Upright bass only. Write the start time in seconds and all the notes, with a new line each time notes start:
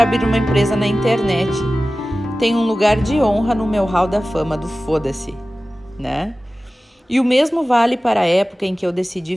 0.00 A1
0.22 C2
0.48 C2
0.72 C2
0.98 C3
1.22 C2
1.60 C2
2.11 G2
2.88 C2
3.01 G1